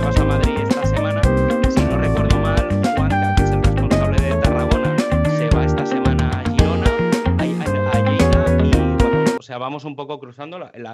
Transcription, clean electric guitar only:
0.03 0.14 A3 medium
0.16 0.27 D#4 medium
0.43 0.54 A#3 medium
0.56 muted clean electric guitar stroke soft
0.70 muted clean electric guitar stroke soft
0.83 0.94 C4 medium
0.97 1.08 D#4 medium
1.23 muted clean electric guitar stroke soft
1.50 1.61 A#3 medium
1.63 1.75 C4 medium
1.77 1.88 C4 medium
2.04 muted clean electric guitar stroke soft
2.17 2.28 A3 medium
2.30 2.42 D4 medium
2.57 2.68 A#3 medium
2.70 muted clean electric guitar stroke soft
2.83 muted clean electric guitar stroke soft
2.97 3.08 C4 medium
3.10 3.22 D4 medium
3.37 muted clean electric guitar stroke soft
3.64 3.75 A#3 medium
3.77 3.89 C4 medium
3.91 4.02 C4 medium
4.18 muted clean electric guitar stroke soft
4.31 4.42 A3 medium
4.44 4.56 D4 medium
4.71 4.82 A#3 medium
4.85 muted clean electric guitar stroke soft
4.98 muted clean electric guitar stroke soft
5.12 5.23 C4 medium
5.25 5.36 D4 medium
5.51 muted clean electric guitar stroke soft
5.78 5.89 A#3 medium
5.92 6.03 C4 medium
6.05 6.16 C4 medium
6.32 muted clean electric guitar stroke soft
6.45 6.56 A#3 medium
6.59 6.70 D#4 medium
6.85 6.96 A#3 medium
6.99 muted clean electric guitar stroke soft
7.12 muted clean electric guitar stroke soft
7.26 7.37 C4 medium
7.39 7.50 D#4 medium
7.66 muted clean electric guitar stroke soft
7.93 8.04 A#3 medium
8.07 8.17 C4 medium
8.20 8.30 B3 medium
8.46 muted clean electric guitar stroke soft
8.60 8.70 G#3 medium
8.73 8.84 D#4 medium
9.00 9.11 A#3 medium
9.13 muted clean electric guitar stroke soft
9.26 muted clean electric guitar stroke soft

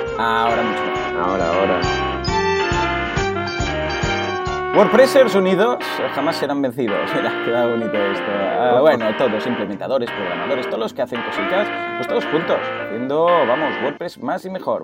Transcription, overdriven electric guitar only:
0.46 0.64 D3 medium
0.46 0.64 C4 medium
0.46 0.64 D#4 medium
0.46 0.65 F#4 medium
0.65 1.05 D3 medium
0.65 1.06 C4 medium
0.65 1.06 D#4 medium
0.65 1.06 F#4 medium
1.53 1.71 D3 medium
1.53 1.71 C4 medium
1.53 1.72 D#4 medium
1.53 1.72 F#4 medium
1.72 2.13 D3 medium
1.72 2.13 C4 medium
1.72 2.13 D#4 medium
1.72 2.13 F#4 medium
2.60 2.77 G2 medium
2.60 2.78 F3 medium
2.60 2.78 A#3 medium
2.60 2.79 D4 medium
2.78 3.19 G2 medium
2.78 3.20 F3 medium
2.78 3.20 A#3 medium
2.78 3.20 D4 medium
3.67 3.84 C3 medium
3.67 3.85 G3 medium
3.67 3.85 A#3 medium
3.67 3.86 D#4 medium
3.85 4.26 C3 medium
3.85 4.27 G3 medium
3.85 4.27 A#3 medium
3.85 4.27 D#4 medium
4.74 4.91 D3 medium
4.74 4.92 F#3 medium
4.74 4.92 C4 medium
4.74 4.92 D#4 medium
4.92 5.33 D3 medium
4.92 5.33 F#3 medium
4.92 5.33 C4 medium
4.92 5.34 D#4 medium
5.81 5.98 D3 medium
5.81 5.98 F#3 medium
5.81 5.99 C4 medium
5.81 5.99 D#4 medium
5.99 6.40 D3 medium
5.99 6.40 F#3 medium
5.99 6.40 C4 medium
5.99 6.40 D#4 medium
6.88 7.05 G2 medium
6.88 7.05 F3 medium
6.88 7.06 A#3 medium
6.88 7.06 D4 medium
7.06 7.47 G2 medium
7.06 7.47 F3 medium
7.06 7.47 A#3 medium
7.06 7.47 D4 medium
7.95 8.12 G2 medium
7.95 8.12 F3 medium
7.95 8.13 A#3 medium
7.95 8.13 D4 medium
8.13 8.53 G2 medium
8.13 8.54 F3 medium
8.13 8.54 A#3 medium
8.13 8.54 D4 medium
9.01 9.18 C3 medium
9.01 9.18 G3 medium
9.01 9.19 A#3 medium
9.01 9.19 D#4 medium
9.19 9.60 C3 medium
9.19 9.60 G3 medium
9.19 9.61 A#3 medium
9.19 9.61 D#4 medium
10.07 10.25 C3 medium
10.07 10.26 G3 medium
10.07 10.26 A#3 medium
10.07 10.26 D#4 medium
10.26 10.67 C3 medium
10.26 10.67 G3 medium
10.26 10.68 A#3 medium
10.26 10.68 D#4 medium
11.15 11.33 G2 medium
11.15 11.33 F3 medium
11.15 11.33 A#3 medium
11.15 11.34 D4 medium
11.34 11.74 G2 medium
11.34 11.74 F3 medium
11.34 11.74 A#3 medium
11.34 11.75 D4 medium
12.22 12.39 G2 medium
12.22 12.39 F3 medium
12.22 12.40 A#3 medium
12.22 12.40 D4 medium
12.40 12.81 G2 medium
12.40 12.81 F3 medium
12.40 12.81 A#3 medium
12.40 12.81 D4 medium
13.28 13.45 G2 medium
13.28 13.46 F3 medium
13.28 13.46 A#3 medium
13.28 13.47 D4 medium
13.47 13.87 G2 medium
13.47 13.87 F3 medium
13.47 13.87 A#3 medium
13.47 13.88 D4 medium

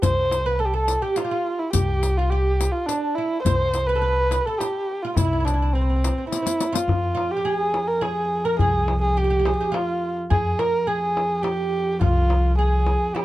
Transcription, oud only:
0.02 0.45 C5 medium
0.46 0.58 B4 medium
0.59 0.72 A4 medium
0.73 1.02 A4 medium
1.02 1.17 G4 medium
1.18 1.24 F4 medium
1.25 1.31 G4 medium
1.31 1.71 F4 medium
1.73 2.14 G4 medium
2.19 2.33 F4 medium
2.32 2.90 G4 medium
2.89 3.18 D4 medium
3.18 3.47 E4 medium
3.47 3.89 C5 medium
3.89 3.95 B4 medium
3.95 4.01 A4 medium
4.02 4.30 B4 medium
4.31 4.46 B4 medium
4.47 4.61 A4 medium
4.61 5.04 G4 medium
5.05 5.17 F4 medium
5.18 5.23 E4 medium
5.25 5.32 E4 soft
5.33 5.39 E4 medium
5.40 5.43 E4 medium
5.45 5.53 E4 medium
5.54 5.61 E4 medium
5.62 5.70 E4 medium
5.75 5.80 C4 medium
5.81 5.88 C4 soft
5.90 5.95 C4 soft
5.96 6.03 C4 soft
6.04 6.10 C4 soft
6.11 6.17 C4 soft
6.18 6.26 C4 soft
6.27 6.32 C4 soft
6.34 6.41 C4 soft
6.42 6.49 C4 soft
6.72 7.13 F4 medium
7.15 7.36 F4 medium
7.37 7.44 G4 medium
7.45 8.00 G#4 medium
8.01 8.42 G#4 medium
8.45 8.60 A#4 medium
8.60 9.17 G#4 medium
9.17 9.23 G4 medium
9.24 9.29 G4 medium
9.30 9.38 G4 medium
9.39 9.45 G4 medium
9.46 9.52 G4 medium
9.54 9.59 G4 medium
9.61 9.69 G4 medium
9.72 10.12 F4 medium
10.30 10.59 G#4 medium
10.59 10.87 A#4 medium
10.87 11.43 G#4 medium
11.43 12.00 G4 medium
12.01 12.58 F4 medium
12.59 13.18 G#4 medium
13.15 13.25 E4 medium

